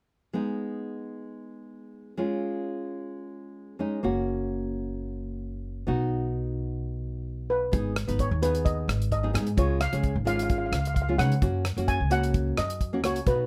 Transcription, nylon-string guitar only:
0.33 G#3 B3 D#4
2.17 G#3 C#4 F4
3.79 G#3 C#4 D#4
4.03 A#3 C#4 F#4
5.87 B3 D#4 F#4
7.72 B3 D#4 G#4
8.07 B3 D#4 B4
8.42 B3 D#4 G#4
9.23 B3 D#4 G#4
9.33 B3 D#4 G#4
9.57 G#3 C#4 F4
9.92 G#3 C#4 G#4
10.25 G#3 C#4 F4
11.09 G#3 C#4 F4
11.18 G#3 C#4 D#4
11.42 A#3 C#4 F#4
11.77 A#3 C#4 F#4
12.10 A#3 C#4 F#4
12.93 A#3 C#4 F#4
13.04 A#3 C#4 F#4
13.27 B3 D#4 F#4

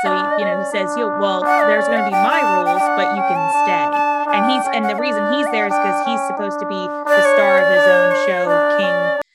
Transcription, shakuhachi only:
0.07 D5
1.46 F#5
1.62 D5
1.97 F#5
2.12 G5
2.29 A5
2.66 G5
2.75 G5
2.87 F#5
3.20 G5
3.36 A5
3.92 A5
4.28 G5
4.83 F#5
4.94 F#5
4.99 D5
5.47 F#5 G5
5.70 G5
7.08 D5
7.25 C#5
7.58 D5
7.89 C#5
8.11 C#5
8.49 D5

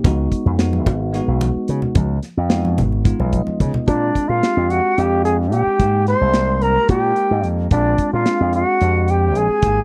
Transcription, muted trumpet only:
3.87 D4
4.28 F4
4.70 F#4
4.97 G4
5.25 G#4
5.52 G4
6.08 C5
6.62 A#4
6.90 G4
7.72 D4
8.13 F4
8.56 F#4
9.10 G4
9.37 G#4

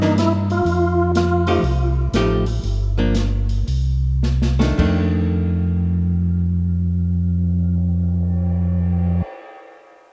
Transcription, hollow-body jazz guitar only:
0.02 E3 A#3 D4
1.47 F3 A3 D#4 G4
2.15 F3 A3 D#4 G4
2.98 F3 A#3 D4
4.59 D#3 A3 D4
4.78 D#3 A3 D4

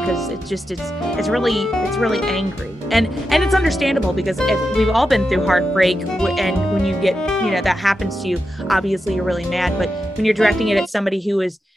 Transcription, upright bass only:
0.05 A#1
0.41 D2
0.77 E2
1.13 D#2
1.50 D2
1.85 C2
2.08 muted upright bass stroke
2.22 A#1
2.57 D2
2.94 F2
3.07 D2
3.18 A#1
3.30 C2
3.66 E2
4.02 D2
4.38 C2
4.74 B1
4.98 muted upright bass stroke
5.10 C2
5.47 D2
5.70 muted upright bass stroke
5.83 E2
6.19 F2
6.41 muted upright bass stroke
6.55 G2
6.90 A2
7.28 A#2
7.63 G#2
7.99 G2
8.36 D2
8.72 D#2
9.07 C#2
9.43 A#1
9.78 F2
10.16 E2
10.51 A2
10.75 muted upright bass stroke

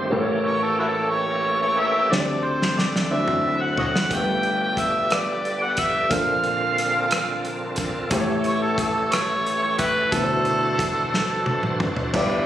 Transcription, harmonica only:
0.46 C#5
0.63 A4
0.79 E4 F#4 A4
1.10 C#5
1.62 C#5
1.79 E5
2.12 D5
2.45 C5
2.79 D5
3.12 E5
3.62 F#5
3.79 C#5 D#5 F#5
4.14 G5
4.63 G5
4.80 E5
5.13 D5
5.63 F#5
5.79 E5
6.13 F5
8.47 C#5
8.62 A4
8.79 A4
9.13 C#5
9.63 C#5
9.79 E4 G4 B4
10.13 A4

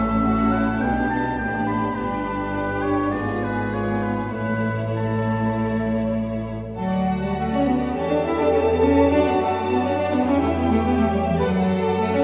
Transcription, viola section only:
Already playing: C#4
0.25 C#4
0.82 B3
1.97 B3
2.26 D4
3.12 B3
3.73 B3
4.33 A3
7.95 A4
9.12 F#4
9.69 D4
10.27 E4
10.84 G4
11.39 B4
11.69 A4

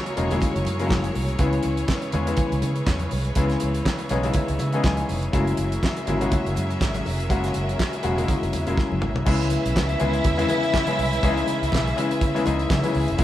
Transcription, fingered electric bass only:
0.18 E1
0.56 F#1
0.65 F#2
0.91 F#1
1.16 C2
1.39 C#2
1.65 C#2
2.14 E2
2.52 C#2
2.62 C#3
2.87 E2
3.12 C2
3.36 C#2
3.63 C#2
4.11 B1
4.49 C#2
4.60 C#3
4.84 C#2
5.10 F1
5.34 F#1
5.58 F#1
6.08 G#1
6.46 F#1
6.57 F#2
6.81 G#1
7.07 F1
7.31 F#1
7.56 F#1
8.05 E1
8.42 F#1
8.54 E2
8.67 E1
8.92 F#1
9.02 G#1
9.15 C2
9.27 C#2
9.66 B1
9.76 C#2
10.01 C#2
10.25 E2
10.99 C2
11.23 C#2
11.62 C#2
11.74 B1
12.47 C#2
12.70 C#3
12.95 C#2
13.09 F1
13.19 F#1

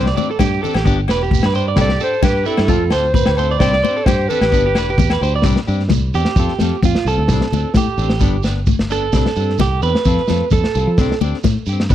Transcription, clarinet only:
Already playing: C5
1.81 D5
2.03 C5
2.24 B4
2.46 A4
2.93 C5
3.37 C5
3.59 D5
4.05 C5
4.28 B4

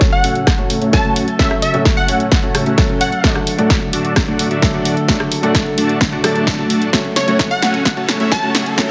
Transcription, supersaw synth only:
Already playing: A3 C#4 F#4 C#5 F#5
0.24 A3 C#4 F#4 C#5 G#5
0.58 A3 C#4 F#4 C#5 A5
0.82 A3 C#4 F#4 C#5 E5
1.05 A3 C#4 F#4 C#5 F#5
1.39 A3 C#4 F#4 C#5 F#5
1.74 A3 C#4 F#4 C#5 F#5
2.09 A3 C#4 F#4 C#5 G#5
2.43 A3 C#4 F#4 C#5 A5
2.66 A3 C#4 F#4 C#5 E5
2.89 A3 C#4 F#4 C#5 F#5
3.24 A3 D4 F#4 D5 F#5
3.58 A3 D4 F#4 D5 F#5
3.93 A3 D4 F#4 D5 A5
4.28 A3 D4 F#4 D5 F#5
4.51 A3 D4 F#4 D5 E5
4.74 A3 D4 F#4 D5 F#5
5.08 A3 D4 F#4 D5 F#5
5.43 A3 D4 F#4 D5 F#5
5.78 A3 D4 F#4 D5 A5
6.12 A3 D4 F#4 D5 F#5
6.24 A3 D4 F#4 D5 A5
6.58 A3 D4 F#4 D5 A5
6.93 A3 C#4 F#4 C#5 F#5
7.28 A3 C#4 F#4 C#5 F#5
7.62 A3 C#4 F#4 C#5 G#5
7.97 A3 C#4 F#4 C#5 A5
8.20 A3 C#4 F#4 C#5 E5
8.43 A3 C#4 F#4 C#5 F#5
8.78 A3 C#4 F#4 C#5 F#5

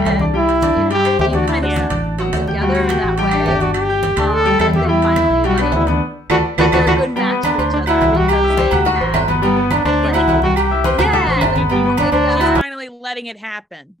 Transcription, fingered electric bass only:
0.05 C2
0.76 G2
1.19 D2
1.90 A1
2.33 D2
3.04 A1
3.46 G1
4.17 D2
4.59 E2
5.30 B1
5.73 D2
6.30 D2
6.58 D2
6.72 D2
6.86 D2
7.58 D2
8.01 C2
8.72 D2
9.01 A1
9.14 G1
9.85 D2
10.27 C2
10.98 D2
11.27 A1
11.41 G1
12.12 D2
12.55 C2

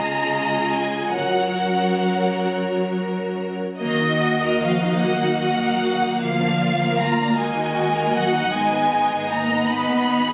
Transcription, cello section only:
Already playing: C#3
1.16 F#2
3.79 D#3
4.62 F3
5.03 F#3
6.21 F3
7.00 A#3
7.38 G#3
8.15 F#3
8.54 G#3
9.31 A#3
9.69 B3

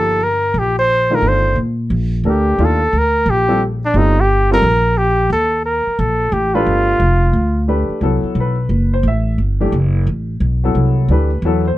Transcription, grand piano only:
Already playing: F3 A#3 D#4 G4
1.10 D#3 A3 D4 F4
2.25 D4 G4 A4 A#4
2.59 D#3 A3 D4 F4
3.48 G3 C4 F4 A4
3.95 G3 C4 F4 A4
4.51 G3 C4 F4 A4
6.54 A3 D4 G4 B4
7.68 A3 D4 G4 B4
8.02 F#3 B3 E4 A4
8.40 B4
8.94 C5
9.08 E5
9.61 E3 A3 D4 G4
10.64 F#3 B3 E4 A4
11.10 E3 A3 D4 G4 B4
11.45 F#3 B3 E4 A4
11.68 C5

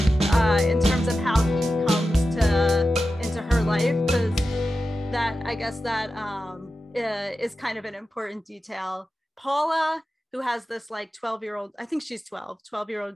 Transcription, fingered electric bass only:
Already playing: D2
0.33 E2
1.36 E3
1.88 E3
2.41 E2
3.51 E3
4.08 F#2
4.37 G1

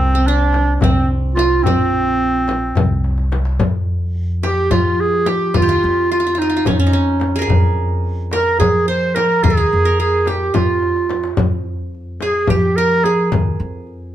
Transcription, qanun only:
Already playing: C4 F4 G#4 A#4
0.15 C4
0.28 D4
0.84 C4
1.39 F4
1.67 C4
4.43 G4
4.71 F4
5.26 G4
5.54 F4
5.62 G4
5.69 F4
6.11 F4
6.20 F4
6.27 F4
6.35 F4
6.42 F4
6.49 F4
6.56 F4
6.67 C#4
6.80 C#4
6.87 D#4
6.93 C#4
7.36 G#4 A#4
7.42 G#4
8.33 A#4
8.60 G#4
8.88 C5
9.16 A#4
9.44 G#4
9.50 A#4
9.57 G#4
9.85 A#4
10.00 G#4
10.27 G4
10.54 F4
12.22 G#4
12.50 G4
12.78 A#4
13.05 G#4

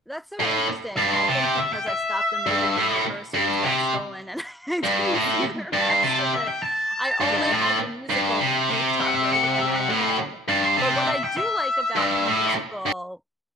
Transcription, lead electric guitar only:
0.97 A5
1.13 C6
1.29 A5
1.44 G5
1.58 E5
1.73 G5
1.88 E5
5.74 A5
5.90 C6
6.03 A5
6.18 G5
6.34 E5
6.47 G5
6.62 A5
9.01 F#5
9.15 E5
9.32 F#5
9.44 F#5
9.60 E5
9.75 F#5
10.50 A5
10.64 C6
10.77 A5
10.93 G5
11.07 E5
11.24 G5
11.37 E5

